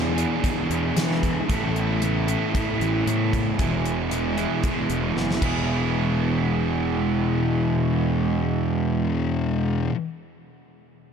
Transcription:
0.00 0.24 E2 loud
0.00 0.42 E2 medium
0.00 0.43 B2 medium
0.00 0.18 E3 medium
0.00 0.46 E3 medium
0.00 0.17 B3 loud
0.00 0.15 D4 loud
0.00 0.15 G#4 loud
0.16 1.48 E3 medium
0.16 1.49 B3 medium
0.16 1.47 D4 medium
0.16 1.46 G#4 medium
0.16 closed hi-hat medium
0.43 0.95 E2 medium
0.43 0.72 B2 medium
0.43 0.69 E3 loud
0.43 kick medium
0.43 closed hi-hat medium
0.70 0.91 E2 medium
0.70 0.96 B2 medium
0.70 0.97 E3 medium
0.70 closed hi-hat medium
0.96 1.47 E2 medium
0.96 1.47 B2 medium
0.96 1.39 E3 medium
0.96 1.50 E3 medium
0.96 snare loud
0.96 closed hi-hat medium
1.11 snare soft
1.23 kick medium
1.23 closed hi-hat medium
1.48 2.35 A1 loud
1.48 2.00 A2 medium
1.48 2.02 E3 loud
1.48 2.26 A3 loud
1.48 2.03 A3 medium
1.48 2.29 B3 loud
1.48 2.28 E4 loud
1.48 2.26 A4 loud
1.48 kick loud
1.48 closed hi-hat medium
1.76 closed hi-hat medium
2.01 2.52 A2 medium
2.01 2.55 E3 medium
2.01 2.55 A3 medium
2.01 closed hi-hat medium
2.27 3.58 A3 medium
2.27 3.59 B3 medium
2.27 3.60 E4 medium
2.27 3.57 A4 medium
2.27 closed hi-hat medium
2.54 3.05 A2 medium
2.54 2.82 E3 medium
2.54 2.78 A3 medium
2.54 kick medium
2.54 closed hi-hat medium
2.79 3.02 A1 medium
2.79 3.07 E3 medium
2.79 3.08 A3 medium
2.79 closed hi-hat soft
3.06 3.57 A2 medium
3.06 3.49 A2 medium
3.06 3.60 E3 medium
3.06 3.58 A3 medium
3.06 closed hi-hat medium
3.33 kick medium
3.33 closed hi-hat medium
3.58 4.45 E1 loud
3.58 4.09 E2 medium
3.58 4.10 B2 medium
3.58 4.36 E3 medium
3.58 4.11 E3 loud
3.58 4.36 G#3 medium
3.58 4.36 B3 loud
3.58 4.36 E4 loud
3.58 4.36 G#4 medium
3.58 kick loud
3.58 closed hi-hat medium
3.85 closed hi-hat medium
4.10 4.61 E2 medium
4.10 4.62 B2 medium
4.10 4.64 E3 medium
4.10 closed hi-hat medium
4.37 5.40 E3 medium
4.37 5.41 G#3 medium
4.37 5.42 B3 medium
4.37 5.42 E4 medium
4.37 5.42 G#4 medium
4.37 closed hi-hat medium
4.62 5.13 E2 medium
4.62 4.91 B2 medium
4.62 4.88 E3 loud
4.62 kick loud
4.62 closed hi-hat medium
4.89 5.11 E1 medium
4.89 5.14 B2 medium
4.89 5.16 E3 medium
4.89 closed hi-hat medium
5.14 5.40 F#1 medium
5.14 5.39 E2 medium
5.14 5.41 B2 medium
5.14 5.43 E3 medium
5.14 snare medium
5.31 snare medium
5.40 9.88 E1 medium
5.40 9.91 E2 medium
5.40 9.93 B2 medium
5.40 9.91 E3 medium
5.40 9.95 E3 loud
5.40 9.92 G#3 medium
5.40 9.93 B3 medium
5.40 9.94 E4 medium
5.40 kick medium
5.40 crash medium
5.45 9.95 G#4 medium

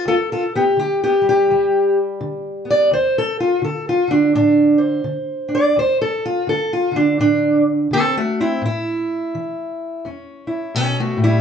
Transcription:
0.05 0.71 D2 medium
0.05 0.13 F4 medium
0.05 0.30 A4 loud
0.32 0.42 F4 medium
0.32 0.54 A4 medium
0.55 0.64 B3 medium
0.55 0.78 G4 medium
0.77 1.42 D3 medium
0.77 1.02 G4 medium
1.04 1.14 B3 medium
1.04 1.26 G4 medium
1.22 1.49 G3 soft
1.29 1.98 G4 loud
1.50 2.15 D2 medium
1.50 2.92 G3 medium
2.21 2.86 D3 medium
2.65 2.92 B3 soft
2.70 2.92 D5 loud
2.91 3.56 D2 medium
2.91 3.16 C5 loud
3.18 3.40 A4 medium
3.40 3.63 F4 medium
3.62 4.05 D3 medium
3.62 3.87 A4 medium
3.89 4.11 F4 medium
4.08 5.03 D3 soft
4.08 4.34 D4 medium
4.35 5.00 A2 medium
4.35 4.77 D4 medium
4.78 5.53 C5 soft
5.04 5.70 D3 medium
5.49 5.73 D4 soft
5.55 5.77 D5 loud
5.76 6.42 D2 medium
5.76 6.01 C5 medium
6.01 6.24 A4 medium
6.25 6.48 F4 medium
6.47 6.90 D3 medium
6.47 6.72 A4 loud
6.73 6.96 F4 medium
6.92 7.90 D3 soft
6.96 7.19 D4 medium
7.19 7.84 A2 medium
7.19 7.62 D4 loud
7.91 8.14 D3 medium
7.91 8.15 C4 medium
7.91 8.15 A4 loud
8.17 8.39 A3 medium
8.17 8.39 F#4 medium
8.40 8.63 C4 medium
8.40 8.62 E4 medium
8.62 9.27 A2 medium
8.62 10.05 E4 loud
9.35 9.99 E3 medium
10.05 10.69 E2 medium
10.05 10.75 C#4 soft
10.47 10.76 E4 soft
10.75 11.17 B2 medium
10.75 10.99 C#4 medium
10.75 10.99 A4 loud
11.00 11.23 A3 medium
11.00 11.23 F#4 medium
11.17 11.41 A2 medium
11.24 11.41 G3 medium
11.24 11.41 E4 medium

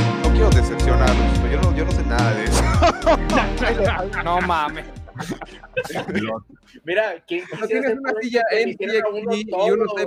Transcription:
0.00 2.70 C#3 medium
0.00 2.70 F3 medium
0.00 2.70 A#3 medium
0.00 2.70 F4 medium
0.00 0.50 C5 medium
0.10 0.21 C#4 medium
0.10 0.21 F4 medium
0.10 0.21 A#4 medium
0.10 0.21 C5 medium
0.24 0.49 A#1 medium
0.24 0.32 C#4 medium
0.24 0.32 F4 medium
0.24 0.32 A#4 medium
0.24 0.32 C5 medium
0.24 closed hi-hat medium
0.52 0.65 A#1 loud
0.52 0.90 C#4 medium
0.52 2.72 C#4 medium
0.52 0.90 F4 medium
0.52 0.90 A#4 medium
0.52 0.90 C5 medium
0.52 kick loud
0.52 closed hi-hat loud
0.80 1.05 A#1 medium
0.80 closed hi-hat medium
0.93 1.32 C#4 loud
0.93 1.32 F4 medium
0.93 1.32 A#4 medium
0.93 1.32 C5 loud
1.07 1.33 A#1 loud
1.07 snare loud
1.07 closed hi-hat medium
1.35 1.60 A#1 loud
1.35 1.74 C#4 loud
1.35 1.74 F4 medium
1.35 1.74 A#4 medium
1.35 1.74 C5 loud
1.35 kick medium
1.35 closed hi-hat medium
1.63 1.88 A#1 medium
1.63 kick loud
1.63 closed hi-hat medium
1.77 1.85 C#4 medium
1.77 1.85 F4 medium
1.77 1.85 A#4 medium
1.77 1.85 C5 medium
1.91 2.03 A#1 medium
1.91 1.99 C#4 medium
1.91 1.99 F4 medium
1.91 1.99 A#4 medium
1.91 1.99 C5 loud
1.91 kick medium
1.91 closed hi-hat medium
2.05 2.17 A#1 medium
2.19 2.31 A#2 medium
2.19 snare loud
2.19 closed hi-hat medium
2.32 2.43 C#4 medium
2.32 2.43 F4 medium
2.32 2.43 A#4 medium
2.32 2.43 C5 medium
2.46 2.72 A#1 medium
2.46 2.54 C#4 medium
2.46 2.54 F4 medium
2.46 2.54 A#4 medium
2.46 2.54 C5 medium
2.46 closed hi-hat medium
2.74 2.87 D#1 loud
2.74 7.15 D#3 medium
2.74 7.15 G3 medium
2.74 7.14 A#3 medium
2.74 7.15 D4 medium
2.74 7.14 G4 medium
2.74 kick loud
2.74 closed hi-hat medium
3.02 3.27 D#1 medium
3.02 closed hi-hat medium
3.30 3.55 D#1 loud
3.30 snare loud
3.30 closed hi-hat medium
3.57 3.83 D#1 medium
3.57 closed hi-hat medium
3.85 4.10 D#1 medium
3.85 kick loud
3.85 closed hi-hat medium
3.99 snare soft
4.13 4.26 D#1 medium
4.13 closed hi-hat medium
4.27 4.40 D#1 medium
4.41 4.53 D#2 medium
4.41 snare loud
4.41 closed hi-hat medium
4.68 4.94 D#1 medium
4.68 closed hi-hat medium
4.96 5.09 D#1 loud
4.96 kick loud
4.96 closed hi-hat medium
5.24 5.49 D#1 medium
5.24 closed hi-hat medium
5.52 5.77 D#1 loud
5.52 snare loud
5.52 closed hi-hat medium
5.80 6.05 D#1 medium
5.80 kick medium
5.80 closed hi-hat medium
6.07 6.33 D#1 medium
6.07 kick loud
6.07 closed hi-hat medium
6.35 6.48 A#1 loud
6.35 kick medium
6.35 closed hi-hat medium
6.49 6.62 D#1 loud
6.63 6.76 D#1 medium
6.63 snare loud
6.63 closed hi-hat medium
6.91 7.03 D#2 loud
6.91 closed hi-hat medium

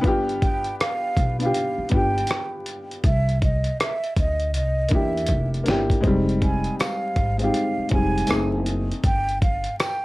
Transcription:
0.01 0.66 G1 medium
0.01 1.11 B3 loud
0.01 1.12 D4 medium
0.01 1.13 F4 loud
0.01 kick loud
0.01 closed hi-hat medium
0.07 1.14 G4 loud
0.29 closed hi-hat soft
0.42 0.76 G5 medium
0.42 kick medium
0.42 closed hi-hat medium
0.64 closed hi-hat soft
0.80 1.37 F5 medium
0.80 cross-stick loud
0.80 closed hi-hat medium
1.17 1.48 B1 medium
1.17 kick medium
1.17 closed hi-hat medium
1.39 1.83 B3 medium
1.39 1.84 D4 medium
1.39 1.89 F5 medium
1.39 closed hi-hat soft
1.43 1.85 F4 medium
1.43 1.86 G4 medium
1.54 closed hi-hat medium
1.78 muted upright bass stroke soft
1.89 2.23 G1 loud
1.89 3.03 B3 medium
1.89 3.04 D4 medium
1.89 kick medium
1.89 closed hi-hat medium
1.93 3.05 F4 medium
1.93 3.06 G4 medium
1.93 2.50 G5 medium
2.18 closed hi-hat soft
2.27 cross-stick loud
2.27 closed hi-hat medium
2.66 closed hi-hat medium
2.91 closed hi-hat medium
3.04 3.66 C2 medium
3.04 3.39 E5 medium
3.04 kick loud
3.04 closed hi-hat medium
3.29 closed hi-hat soft
3.42 3.83 D#5 medium
3.42 kick medium
3.42 closed hi-hat medium
3.64 closed hi-hat soft
3.80 4.14 E5 medium
3.80 cross-stick loud
3.80 closed hi-hat medium
4.04 closed hi-hat soft
4.16 4.55 D2 medium
4.16 4.51 D#5 medium
4.16 kick medium
4.16 closed hi-hat medium
4.40 closed hi-hat soft
4.54 4.85 C2 medium
4.54 4.95 D#5 medium
4.54 closed hi-hat medium
4.89 5.31 E2 medium
4.89 5.55 A#3 medium
4.89 5.55 D4 medium
4.89 kick medium
4.89 closed hi-hat medium
4.93 5.57 E4 medium
4.93 5.58 G4 medium
4.93 5.50 E5 medium
5.17 closed hi-hat soft
5.26 5.60 F1 medium
5.26 kick medium
5.26 closed hi-hat loud
5.54 closed hi-hat soft
5.64 5.98 G1 medium
5.64 5.97 A#3 medium
5.64 5.98 D4 medium
5.64 closed hi-hat medium
5.68 5.99 E4 medium
5.68 6.00 G4 loud
5.68 snare medium
5.90 kick medium
5.90 closed hi-hat medium
6.01 6.66 F1 medium
6.01 7.10 G#3 loud
6.01 7.11 C4 loud
6.01 kick loud
6.01 closed hi-hat medium
6.05 7.13 G3 loud
6.05 7.12 D#4 loud
6.29 closed hi-hat soft
6.42 6.76 G#5 medium
6.42 kick medium
6.42 closed hi-hat medium
6.64 closed hi-hat soft
6.79 7.37 F5 medium
6.79 cross-stick loud
6.79 closed hi-hat medium
6.79 tambourine medium
7.16 7.47 G#1 medium
7.16 kick medium
7.16 closed hi-hat medium
7.38 7.82 G#3 medium
7.38 7.83 C4 medium
7.38 closed hi-hat soft
7.42 7.84 D#4 medium
7.42 7.85 G4 medium
7.42 7.89 F5 medium
7.54 closed hi-hat medium
7.78 muted upright bass stroke soft
7.88 8.22 F1 medium
7.88 8.27 G#3 medium
7.88 8.27 C4 medium
7.88 kick medium
7.88 closed hi-hat medium
7.93 8.30 G3 medium
7.93 8.29 D#4 medium
7.93 8.49 G#5 medium
8.18 closed hi-hat soft
8.27 8.91 F#1 loud
8.27 8.92 A3 medium
8.27 8.93 C4 medium
8.27 closed hi-hat medium
8.27 tambourine medium
8.31 8.94 D#4 medium
8.31 8.95 G#4 medium
8.31 cross-stick medium
8.66 closed hi-hat medium
8.92 closed hi-hat medium
9.04 9.66 G1 medium
9.04 9.39 G5 medium
9.04 kick loud
9.04 closed hi-hat medium
9.29 closed hi-hat soft
9.42 9.76 F5 medium
9.42 kick medium
9.42 closed hi-hat medium
9.64 closed hi-hat soft
9.79 10.05 G5 medium
9.79 cross-stick loud
9.79 closed hi-hat medium
9.79 tambourine medium

